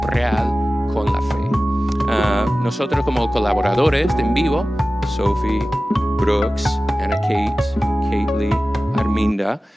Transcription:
Already playing: C#2 G#3 C#4 E4 G#4, impact
0.02 cajon slap
0.14 C#2, cajon bass
0.32 G#3 C#4
0.37 C#2 E4 G#5, cajon bass
0.43 G#4
0.61 cajon slap
0.84 cajon slap
1.07 C#2 B5, cajon bass
1.30 cajon slap
1.42 C#3
1.51 C#2 G#3 C#4 E4 C#6, cajon bass
1.56 G#4
1.77 cajon slap
1.89 cajon slap
2.00 C#6, cajon slap
2.18 F#3 B3
2.23 B1 D4 C#6, cajon bass
2.29 F#4
2.47 B2 B5, cajon bass
2.70 cajon slap
2.93 B1 A5, cajon bass
3.17 G#5, cajon slap
3.40 cajon slap
3.51 F#5
3.63 B2 G#5, cajon slap
3.75 cajon slap
3.86 B1, cajon bass
4.04 F#3 B3
4.09 B1 D4 G#5, cajon bass
4.15 F#4
4.33 cajon slap
4.56 cajon slap
4.79 B1 A5, cajon bass
5.03 cajon slap
5.14 cajon slap
5.20 cajon slap
5.26 B1 B5, cajon bass
5.49 cajon slap
5.61 A1, cajon slap
5.72 B5, cajon slap
5.80 cajon slap
5.88 G#3, cajon slap
5.94 C#2 C#4 E4 C#6, cajon bass
6.01 G#4
6.19 C#2 B5, cajon bass
6.42 E5, cajon slap
6.65 C#2 F#5 A5, cajon bass
6.89 G#5, cajon slap
7.12 G#2 E5, cajon slap
7.23 F#5
7.35 C#2 G#5, cajon slap
7.47 cajon slap
7.58 C#2 C#5, cajon bass
7.76 G#3 C#4
7.82 C#2 E4 G#5, cajon bass
7.87 G#4
8.05 cajon slap
8.28 C#5, cajon slap
8.51 C#2 E5 B5, cajon bass
8.75 cajon slap
8.86 C#3
8.95 C#2 G#3 C#4 E4 G#5 C#6, cajon bass
9.01 G#4
9.21 cajon slap

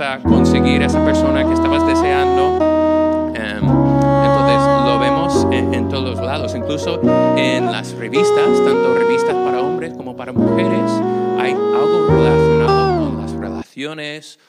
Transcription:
Already playing: B2 F#3 G#3 A3 B3 C#4 D#4
0.25 E2 E3
0.29 G#3 A#3 C#4
0.36 B3 F#4
0.93 D#4
1.46 E4
2.03 F#4
2.60 D#4
3.61 C#2 C#3
3.66 B3 C#4 D#4
3.72 E4
5.33 F#2 F#3 A#3 E4 G4
6.18 E5
6.39 D#5
6.61 C#5
6.83 A#4
7.03 B2 F#3 C#4 D#4
7.08 A#4
7.59 F#4
7.67 F4
8.15 G#4
8.45 F#3 B3 C#4 F#4
8.74 A#4
9.31 F#4
10.36 A#2 G#3
10.40 C#4 D#4
10.45 E4 A#4
11.03 F#4
11.57 G#4
12.08 D#2 D#3 C#4 E4 G4 A#4
12.67 G4

